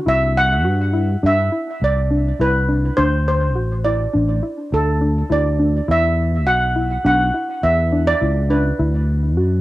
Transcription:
0.06 C2 E4 E5
0.37 F#5
0.65 G2 F#4
0.93 E4
1.23 G2 D4 E5
1.52 E4
1.81 C2 D5
2.11 D4
2.39 C2 E4 B4
2.68 D4
2.97 D2 D4 C5
3.28 C5
3.55 A1 F#4
3.84 E4 D5
4.13 A1 D4
4.43 E4
4.72 D2 A4
5.01 D4
5.30 D2 E4 D5
5.59 D4
5.88 E2 E4 E5
6.47 B1 F#4 F#5
6.76 E4
7.04 B1 D4 F#5
7.34 E4
7.63 E2 E5
7.92 D4
8.07 D5
8.21 C#2 E4
8.50 D4 B4
8.79 D2 E4
9.37 F#2 F#4

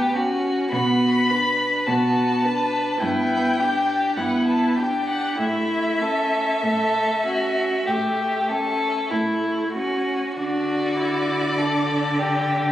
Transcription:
Already playing: A2 B3 G4 A5
0.14 C#4 F#4
0.71 B2 B3 F#4 B5
1.29 D4 B4
1.86 B2 B3 F#4 A5
2.44 D4 B4
3.00 G2 B3 E4 G5
3.59 D4 G4
4.16 G2 B3 E4 F#5
4.46 A5
4.76 D4 G4 G5
5.06 F#5
5.37 A2 A3 E4 E5
6.01 C#4 A4
6.63 A2 A3 A4
7.25 C#4 F#4
7.86 A2 A3 G4
8.49 C#4 A4
9.10 A2 A3 E4
9.74 C#4 F#4
10.36 D3 D4 F#4 D5
10.97 E4
11.58 D4 A4
12.19 G4

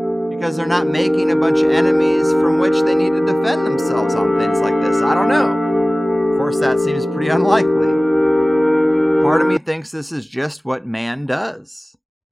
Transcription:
Already playing: F3 A#3 D4 G4 A4
0.27 F3 C4 D#4 G4 A#4
3.58 A#3 D4 A4
6.89 C4 D#4 A#4

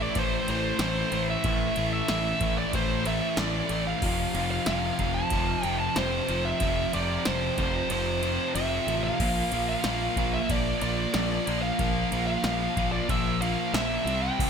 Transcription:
Already playing: A2 E3 A3
0.02 D5
0.15 A1 A2 E3 A3 C5, kick, ride
0.48 A1 A2 E3 A3 C5, ride
0.79 A1 A2 E3 A3 C5, snare, ride
1.12 A1 A2 E3 A3, ride
1.30 E5
1.44 A1 A2 E3 A3, kick, ride
1.76 A1 A2 E3 A3, ride
1.93 E5
2.08 A1 A2 E3 A3, snare, ride
2.41 A1 A2 E3 A3, kick, ride
2.58 D5
2.73 A1 A2 E3 A3 C5, kick, ride
3.05 A2 E3 A3 E5, ride
3.37 A1 A2 E3 A3 D5, snare, ride
3.69 A1 A2 E3 A3, ride
3.87 F5
4.02 F1 F2 C3 F3, kick, crash
4.34 F1 F2 C3 F3, ride
4.51 F5
4.66 F1 F2 C3 F3 F5, snare, ride
4.99 F1 F2 C3 F3, kick, ride
5.14 A5
5.30 F1 F2 C3 F3, kick, ride
5.63 F1 F2 C3 F3 G5, ride
5.80 A5
5.96 F1 F2 C3 F3 C5, snare, ride
6.29 F1 F2 C3 F3, ride
6.45 E5
6.60 F1 F2 C3 F3, kick, ride
6.93 F1 F2 C3 F3 D5, ride
7.25 F1 F2 C3 F3 C5, snare, ride
7.58 F1 F2 C3 F3 C5, kick, ride
7.90 F1 F2 C3 F3 C5, ride
8.22 F2 C3 F3, ride
8.54 F1 F2 C3 F3 E5, ride
8.87 A1 F2 C3 F3, ride
9.04 F5
9.20 A#1 A#2 F3 A#3, kick, crash
9.52 A#1 A#2 F3 A#3, ride
9.69 F5
9.84 A#1 A#2 F3 A#3, snare, ride
10.16 A#1 A#2 F3 A#3, kick, ride
10.34 E5
10.49 A#1 A#2 F3 A#3 D5, kick, ride
10.81 A#1 A#2 F3 A#3 D5, ride
11.14 A#1 A#2 F3 A#3 D5, snare, ride
11.47 A#1 A#2 F3 A#3, ride
11.62 F5
11.79 A#1 A#2 F3 A#3, kick, ride
12.11 A#1 A#2 F3 A#3, ride
12.27 F5
12.43 A#1 A#2 F3 A#3, snare, ride
12.76 A#1 A#2 F3 A#3, kick, ride
12.92 D5
13.08 A#1 A#2 F3 A#3 E5, kick, ride
13.40 A#2 F3 A#3 F5, ride
13.73 A#1 A#2 F3 A#3 E5, snare, ride
14.05 C2 C3 G3 C4, ride
14.22 G5
14.38 C2 C3 G3 C4, kick, crash

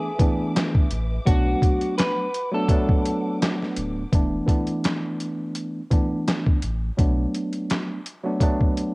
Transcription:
Already playing: G#4 B4 E5 D6
0.19 E3 A3 B3 D4, kick, closed hi-hat
0.56 snare, clap, closed hi-hat
0.75 kick
0.91 A1, closed hi-hat
1.25 B1 F#3 A3 B3 D4 F#4, kick, closed hi-hat
1.30 F#5
1.62 kick, closed hi-hat
1.81 closed hi-hat
1.98 B4, snare, clap, closed hi-hat
2.34 closed hi-hat
2.52 F#3 A3 B3 D4 A4
2.69 F#3 A3 B3 D4, kick, closed hi-hat
2.89 kick
3.06 closed hi-hat
3.42 snare, clap, closed hi-hat
3.62 snare
3.76 D1, closed hi-hat
4.12 E1 E3 A3 B3 D4, kick, closed hi-hat
4.46 E3 A3 B3 D4, kick, closed hi-hat
4.67 closed hi-hat
4.84 snare, clap, closed hi-hat
5.20 closed hi-hat
5.55 closed hi-hat
5.90 E3 A3 B3 D4, kick, closed hi-hat
6.28 snare, clap, closed hi-hat
6.46 kick
6.62 A1, closed hi-hat
6.97 B1 F#3 A3 B3 D4, kick, closed hi-hat
7.34 closed hi-hat
7.53 closed hi-hat
7.70 snare, clap, closed hi-hat
8.06 closed hi-hat
8.23 F#3 A3 B3 D4
8.40 F#3 A3 B3 D4, kick, closed hi-hat
8.61 kick
8.77 closed hi-hat

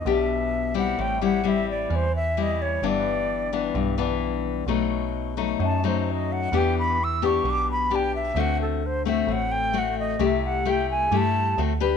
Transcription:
Already playing: D#5
0.05 B1 B2 B3 D4 G4
0.11 E5
0.74 G3 C4 E4 F#5
0.98 A1 A2 G5
1.21 G3 C4 E4 F#5
1.44 G3 C4 E4
1.48 E5
1.70 D5
1.90 E2 E3
1.95 C5
2.16 E5
2.37 G3 C4 E4
2.42 D#5
2.62 C#5
2.82 G1 G2 E3 B3 D4
2.87 D5
3.53 E3 B3 D4
3.74 B1 G2
3.98 E3 B3 D4
4.66 B1 B2 F#3 A3 D#4
5.37 F#3 A3 D#4
5.59 F#2
5.65 A5
5.84 F#3 A3 D#4 C5
6.11 D#5
6.32 F#5
6.52 E2 E3 B3 D4 G4
6.57 G5
6.79 B5
7.04 E6
7.22 B3 D4 G4 C#6
7.44 B1 B2
7.50 D6
7.72 B5
7.91 B3 D4 G4
7.96 G5
8.16 E5
8.35 D2 D3 A3 C4 F#4
8.40 F#5
8.62 A4
8.86 C5
9.05 A3 C4 F#4 E5
9.27 A1 A2
9.32 F#5
9.52 G5
9.73 A3 C4 F#4
9.78 F#5
9.99 D#5
10.19 C2 C3 A3 E4 G4
10.25 E5
10.45 F#5
10.65 A3 E4 G4
10.70 G5
10.91 G#5
11.11 G2 G3 A3 E4 G4
11.17 A5
11.58 D2 A3 C4 F#4
11.80 D4 G4 B4

